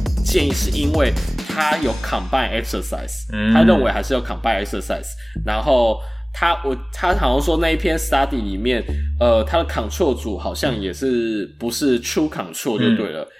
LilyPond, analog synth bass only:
\new Staff \with { instrumentName = "Analog synth bass" } { \clef bass \time 4/4 \key d \dorian \tempo 4 = 136 r16 e,,16 e,,16 e,16 r16 e,,16 e,,16 e,16 r16 e,,16 e,,16 e,,16 r4 | a,,1 | a,,1 | a,,1 |
a,,1 | d,1 | d,1 | }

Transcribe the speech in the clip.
建议，是因为 他有 combine exercise，嗯，他认为还是有 combine exercise。然后 他我他好像说那一篇 study 里面，呃，他的 control 组好像也是不是 true control 就对了。